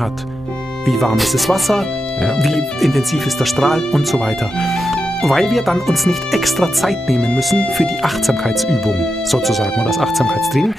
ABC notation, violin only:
X:1
M:3/4
L:1/16
Q:1/4=67
K:C
V:1 name="Violin"
z2 c4 d2 e4 | d6 f2 g a g f | e c d4 e2 f4 | e6 g2 a4 |]